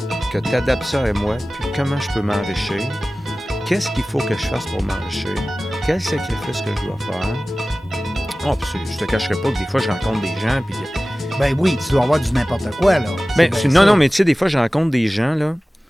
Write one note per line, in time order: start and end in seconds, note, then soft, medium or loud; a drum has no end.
0.00 0.19 A2 medium
0.00 0.16 E4 medium
0.00 0.15 A4 medium
0.00 maracas medium
0.10 0.17 E5 medium
0.10 cross-stick medium
0.10 closed hi-hat medium
0.10 high conga medium
0.10 low agogo medium
0.21 0.29 B4 loud
0.21 kick medium
0.21 closed hi-hat medium
0.21 maracas medium
0.34 0.54 A2 medium
0.34 high conga medium
0.45 0.62 E4 medium
0.45 0.61 A4 medium
0.45 0.53 E5 medium
0.45 snare medium
0.45 low conga medium
0.45 low agogo medium
0.45 maracas medium
0.57 0.64 B4 medium
0.57 floor tom medium
0.57 high conga medium
0.68 0.80 E2 medium
0.68 0.84 B3 medium
0.68 0.85 E4 medium
0.68 0.85 G#4 medium
0.68 0.77 E5 medium
0.68 kick medium
0.68 closed hi-hat soft
0.68 low conga medium
0.68 maracas medium
0.81 0.88 B4 medium
0.81 cross-stick medium
0.81 high conga medium
0.81 low agogo medium
0.92 1.51 E2 medium
0.92 1.08 E4 soft
0.92 1.07 G#4 medium
0.92 1.00 G#4 medium
0.92 closed hi-hat soft
0.92 maracas medium
1.06 kick medium
1.06 closed hi-hat soft
1.15 1.23 B4 medium
1.15 kick medium
1.15 cross-stick medium
1.15 closed hi-hat soft
1.15 low agogo medium
1.15 maracas medium
1.27 1.34 G#4 medium
1.27 high conga medium
1.39 1.56 E4 soft
1.39 1.55 G#4 medium
1.39 closed hi-hat soft
1.39 low conga medium
1.39 maracas medium
1.50 1.57 B4 medium
1.50 closed hi-hat soft
1.61 1.74 F#2 medium
1.61 1.77 F#3 medium
1.61 1.78 A3 medium
1.61 1.78 C#4 medium
1.61 1.69 A4 medium
1.61 1.78 A4 medium
1.61 kick medium
1.61 cross-stick medium
1.61 closed hi-hat soft
1.61 low agogo medium
1.61 maracas medium
1.73 2.14 F#2 medium
1.73 1.80 F#5 medium
1.85 2.02 A3 soft
1.85 2.02 C#4 soft
1.85 2.01 A4 medium
1.85 1.93 C#5 medium
1.85 closed hi-hat soft
1.85 high conga medium
1.85 maracas medium
1.97 2.04 A4 medium
1.97 cross-stick medium
1.97 closed hi-hat soft
1.97 low agogo medium
2.08 2.17 F#5 medium
2.08 kick medium
2.08 closed hi-hat soft
2.08 maracas medium
2.22 2.51 F#2 medium
2.31 2.48 A3 soft
2.31 2.48 C#4 soft
2.31 2.39 A4 medium
2.31 2.47 A4 medium
2.31 cross-stick medium
2.31 closed hi-hat soft
2.31 low conga medium
2.31 low agogo medium
2.31 maracas medium
2.44 2.51 F#5 medium
2.44 closed hi-hat soft
2.44 high conga medium
2.54 2.67 G#2 medium
2.54 2.71 B3 medium
2.54 2.71 E4 medium
2.54 2.71 G#4 medium
2.54 2.62 B4 medium
2.54 kick medium
2.54 closed hi-hat soft
2.54 low conga medium
2.54 maracas medium
2.67 2.74 G#4 medium
2.67 cross-stick medium
2.67 high conga medium
2.67 low agogo medium
2.78 3.38 G#2 medium
2.78 2.95 E4 soft
2.78 2.95 G#4 medium
2.78 2.87 E5 medium
2.78 closed hi-hat soft
2.78 maracas medium
2.90 2.97 B4 medium
2.90 closed hi-hat soft
3.01 3.10 G#4 medium
3.01 kick medium
3.01 cross-stick medium
3.01 closed hi-hat soft
3.01 low agogo medium
3.01 maracas medium
3.18 high conga medium
3.26 3.43 E4 soft
3.26 3.41 G#4 medium
3.26 3.34 B4 medium
3.26 closed hi-hat soft
3.26 low conga medium
3.26 maracas medium
3.38 3.45 G#4 medium
3.38 closed hi-hat soft
3.48 3.60 A2 loud
3.48 3.65 B3 medium
3.48 3.65 E4 medium
3.48 3.65 A4 medium
3.48 3.57 E5 medium
3.48 kick medium
3.48 cross-stick medium
3.48 closed hi-hat soft
3.48 low agogo medium
3.48 maracas medium
3.61 4.01 A2 medium
3.61 3.68 B4 medium
3.74 3.90 E4 soft
3.74 3.89 A4 medium
3.74 closed hi-hat soft
3.74 high conga medium
3.74 maracas medium
3.85 3.92 E5 medium
3.85 cross-stick medium
3.85 closed hi-hat soft
3.85 low agogo medium
3.96 4.04 B4 medium
3.96 kick medium
3.96 closed hi-hat soft
3.96 maracas medium
4.08 4.37 A2 medium
4.19 4.36 E4 soft
4.19 4.35 A4 medium
4.19 4.27 E5 medium
4.19 cross-stick medium
4.19 closed hi-hat soft
4.19 low conga medium
4.19 low agogo medium
4.19 maracas medium
4.32 4.39 B4 medium
4.32 closed hi-hat soft
4.32 high conga medium
4.43 4.54 E2 loud
4.43 4.58 B3 medium
4.43 4.59 E4 medium
4.43 4.59 G#4 medium
4.43 4.51 E5 medium
4.43 kick medium
4.43 closed hi-hat soft
4.43 low conga medium
4.43 maracas medium
4.55 4.62 B4 medium
4.55 cross-stick medium
4.55 high conga medium
4.55 low agogo medium
4.66 5.25 E2 medium
4.66 4.83 E4 soft
4.66 4.74 G#4 medium
4.66 muted nylon-string guitar stroke soft
4.66 closed hi-hat soft
4.66 maracas medium
4.79 kick medium
4.79 closed hi-hat soft
4.89 4.97 B4 medium
4.89 kick medium
4.89 cross-stick medium
4.89 closed hi-hat soft
4.89 low agogo medium
4.89 maracas medium
5.02 5.09 G#4 medium
5.02 high conga medium
5.13 5.30 E4 soft
5.13 5.29 G#4 medium
5.13 closed hi-hat soft
5.13 low conga medium
5.13 maracas medium
5.25 5.32 B4 medium
5.25 closed hi-hat soft
5.36 5.47 F#2 loud
5.36 5.51 F#3 medium
5.36 5.52 A3 medium
5.36 5.52 C#4 medium
5.36 5.44 A4 medium
5.36 5.52 A4 medium
5.36 kick medium
5.36 cross-stick medium
5.36 closed hi-hat soft
5.36 low agogo medium
5.36 maracas medium
5.48 5.88 F#2 loud
5.48 5.55 F#5 medium
5.59 5.76 C#4 medium
5.59 5.76 A4 medium
5.59 5.67 C#5 medium
5.59 closed hi-hat soft
5.59 high conga medium
5.59 maracas medium
5.63 5.76 A3 soft
5.71 5.78 A4 medium
5.71 cross-stick medium
5.71 closed hi-hat soft
5.71 low agogo medium
5.82 5.90 F#5 medium
5.82 kick medium
5.82 closed hi-hat soft
5.82 maracas medium
5.96 6.25 F#2 medium
6.06 6.23 A3 soft
6.06 6.23 C#4 soft
6.06 6.14 A4 medium
6.06 6.22 A4 medium
6.06 cross-stick medium
6.06 closed hi-hat soft
6.06 low conga medium
6.06 low agogo medium
6.06 maracas medium
6.18 6.25 F#5 medium
6.18 closed hi-hat soft
6.18 high conga medium
6.29 6.41 G#2 medium
6.29 6.46 B3 medium
6.29 6.46 E4 medium
6.29 6.46 G#4 medium
6.29 6.38 B4 medium
6.29 kick medium
6.29 closed hi-hat soft
6.29 low conga medium
6.29 maracas medium
6.42 6.50 G#4 medium
6.42 cross-stick medium
6.42 high conga medium
6.42 low agogo medium
6.53 7.12 G#2 medium
6.53 6.70 G#4 medium
6.53 6.62 E5 medium
6.53 closed hi-hat soft
6.53 low conga medium
6.53 maracas medium
6.57 6.70 E4 soft
6.66 6.73 B4 medium
6.66 closed hi-hat soft
6.66 maracas soft
6.76 6.85 G#4 medium
6.76 kick medium
6.76 cross-stick medium
6.76 closed hi-hat soft
6.76 low agogo medium
6.76 maracas medium
6.89 high conga medium
7.00 7.16 G#4 soft
7.00 7.08 B4 medium
7.00 closed hi-hat soft
7.00 low conga medium
7.00 maracas medium
7.04 7.17 E4 soft
7.12 7.19 G#4 medium
7.12 closed hi-hat soft
7.21 7.34 A2 loud
7.21 7.39 B3 medium
7.21 7.30 E5 medium
7.21 kick medium
7.21 cross-stick medium
7.21 closed hi-hat soft
7.21 low agogo medium
7.21 maracas medium
7.26 7.40 E4 medium
7.26 7.40 A4 medium
7.34 7.75 A2 medium
7.34 7.41 B4 medium
7.47 7.64 E4 soft
7.47 7.63 A4 medium
7.47 closed hi-hat soft
7.47 high conga medium
7.47 maracas medium
7.58 7.65 E5 medium
7.58 cross-stick medium
7.58 closed hi-hat soft
7.58 low agogo medium
7.58 maracas soft
7.67 7.76 B4 medium
7.67 kick medium
7.67 closed hi-hat soft
7.67 maracas medium
7.72 high conga medium
7.83 8.11 F#2 medium
7.83 high conga medium
7.92 8.09 A4 medium
7.92 8.00 E5 medium
7.92 cross-stick medium
7.92 closed hi-hat soft
7.92 low agogo medium
7.92 maracas medium
7.96 8.10 E4 soft
7.96 low conga medium
8.05 8.12 B4 medium
8.05 closed hi-hat soft
8.05 low conga medium
8.05 maracas soft
8.16 8.27 E2 medium
8.16 8.32 B3 medium
8.16 8.32 E4 medium
8.16 8.33 G#4 medium
8.16 8.24 E5 medium
8.16 kick medium
8.16 closed hi-hat soft
8.16 low conga medium
8.16 maracas medium
8.28 8.35 B4 medium
8.28 cross-stick medium
8.28 high conga medium
8.28 low agogo medium
8.39 8.99 E2 medium
8.39 8.56 E4 soft
8.39 8.47 G#4 medium
8.39 8.55 G#4 medium
8.39 closed hi-hat soft
8.39 maracas medium
8.52 kick medium
8.52 closed hi-hat soft
8.62 8.70 B4 medium
8.62 kick medium
8.62 cross-stick medium
8.62 closed hi-hat soft
8.62 low agogo medium
8.62 maracas medium
8.75 8.82 G#4 medium
8.75 high conga medium
8.85 9.03 E4 soft
8.85 9.01 G#4 medium
8.85 closed hi-hat soft
8.85 low conga medium
8.85 maracas medium
8.98 9.05 B4 medium
8.98 closed hi-hat soft
9.08 9.20 F#2 loud
9.08 9.25 F#3 medium
9.08 9.25 A3 medium
9.08 9.25 C#4 medium
9.08 9.17 A4 medium
9.08 9.26 A4 medium
9.08 kick medium
9.08 cross-stick medium
9.08 closed hi-hat soft
9.08 low agogo medium
9.08 maracas medium
9.21 9.61 F#2 loud
9.21 9.28 F#5 medium
9.31 9.49 A3 soft
9.31 9.49 C#4 soft
9.31 9.48 A4 medium
9.31 9.41 C#5 medium
9.31 closed hi-hat soft
9.31 high conga medium
9.31 maracas medium
9.45 9.52 A4 medium
9.45 cross-stick medium
9.45 closed hi-hat soft
9.45 low agogo medium
9.55 9.64 F#5 medium
9.55 kick medium
9.55 closed hi-hat soft
9.55 maracas medium
9.68 9.97 G2 medium
9.78 9.96 A3 soft
9.78 9.96 C#4 soft
9.78 9.87 A4 medium
9.78 9.95 A4 medium
9.78 cross-stick medium
9.78 closed hi-hat soft
9.78 low agogo medium
9.78 maracas medium
9.91 9.98 F#5 medium
9.91 closed hi-hat soft
9.91 high conga medium
10.01 10.13 G#2 medium
10.01 10.18 B3 medium
10.01 10.18 E4 medium
10.01 10.09 B4 medium
10.01 kick medium
10.01 closed hi-hat soft
10.01 low conga medium
10.01 maracas medium
10.05 10.19 G#4 medium
10.13 10.21 G#4 medium
10.13 cross-stick medium
10.13 high conga medium
10.13 low agogo medium
10.23 10.84 G#2 medium
10.23 10.41 G#4 medium
10.23 10.32 E5 medium
10.23 closed hi-hat soft
10.23 maracas medium
10.29 10.42 E4 soft
10.37 10.44 B4 medium
10.37 closed hi-hat soft
10.47 10.56 G#4 medium
10.47 kick medium
10.47 cross-stick medium
10.47 closed hi-hat soft
10.47 low agogo medium
10.47 maracas medium
10.72 10.88 G#4 medium
10.72 10.80 B4 medium
10.72 closed hi-hat soft
10.72 low conga medium
10.72 maracas medium
10.76 10.89 E4 soft
10.84 10.91 G#4 medium
10.84 closed hi-hat soft
10.94 11.07 A2 medium
10.94 11.11 B3 medium
10.94 11.11 E4 medium
10.94 11.03 E5 medium
10.94 kick medium
10.94 cross-stick medium
10.94 closed hi-hat soft
10.94 low agogo medium
10.94 maracas medium
10.98 muted nylon-string guitar stroke medium
11.06 11.48 A2 loud
11.06 11.14 B4 medium
11.19 11.36 E4 soft
11.19 11.35 A4 medium
11.19 closed hi-hat soft
11.19 high conga medium
11.19 maracas medium
11.31 11.38 E5 medium
11.31 cross-stick medium
11.31 closed hi-hat soft
11.31 low agogo medium
11.42 11.50 B4 medium
11.42 kick medium
11.42 closed hi-hat soft
11.42 maracas medium
11.56 11.84 F#2 medium
11.65 11.81 A4 medium
11.65 11.73 E5 medium
11.65 cross-stick medium
11.65 closed hi-hat soft
11.65 low conga medium
11.65 low agogo medium
11.65 maracas medium
11.69 11.83 E4 soft
11.78 11.85 B4 medium
11.78 closed hi-hat soft
11.78 high conga medium
11.90 12.00 E2 medium
11.90 12.05 B3 medium
11.90 12.05 E4 medium
11.90 12.05 G#4 medium
11.90 11.97 B4 medium
11.90 kick medium
11.90 closed hi-hat soft
11.90 low conga medium
11.90 maracas medium
12.01 12.08 B4 medium
12.01 cross-stick medium
12.01 high conga medium
12.01 low agogo medium
12.13 12.71 E2 medium
12.13 12.29 E4 soft
12.13 12.21 G#4 medium
12.13 12.28 G#4 medium
12.13 closed hi-hat soft
12.13 maracas medium
12.26 kick medium
12.26 closed hi-hat soft
12.35 12.44 B4 medium
12.35 kick medium
12.35 cross-stick medium
12.35 closed hi-hat soft
12.35 low agogo medium
12.35 maracas medium
12.48 12.55 G#4 medium
12.48 high conga medium
12.59 12.75 E4 soft
12.59 12.74 G#4 medium
12.59 closed hi-hat soft
12.59 low conga medium
12.59 maracas medium
12.72 12.79 B4 medium
12.72 closed hi-hat soft
12.82 12.93 F#2 medium
12.82 12.98 F#3 medium
12.82 12.98 A3 medium
12.82 12.91 A4 medium
12.82 12.98 A4 medium
12.82 muted nylon-string guitar stroke medium
12.82 kick medium
12.82 cross-stick medium
12.82 closed hi-hat soft
12.82 low agogo medium
12.82 maracas medium
12.94 13.33 F#2 loud
12.94 13.02 F#5 medium
13.05 13.22 A3 soft
13.05 13.21 C#4 medium
13.05 13.21 A4 medium
13.05 13.14 C#5 medium
13.05 closed hi-hat soft
13.05 high conga medium
13.05 maracas medium
13.18 13.25 A4 medium
13.18 cross-stick medium
13.18 closed hi-hat soft
13.18 low agogo medium
13.29 13.37 F#5 medium
13.29 kick medium
13.29 closed hi-hat soft
13.29 maracas medium
13.41 13.70 F#2 medium
13.52 13.68 C#4 medium
13.52 13.68 A4 medium
13.52 13.62 A4 medium
13.52 cross-stick medium
13.52 closed hi-hat soft
13.52 low conga medium
13.52 low agogo medium
13.52 maracas medium
13.56 13.69 A3 soft
13.64 closed hi-hat soft
13.64 high conga medium
13.75 13.86 G#2 medium
13.75 13.92 B3 medium
13.75 13.85 B4 medium
13.75 kick medium
13.75 closed hi-hat soft
13.75 low conga medium
13.75 maracas medium
13.79 13.92 E4 medium
13.79 13.92 G#4 medium
13.88 13.96 G#4 medium
13.88 cross-stick medium
13.88 high conga medium
13.88 low agogo medium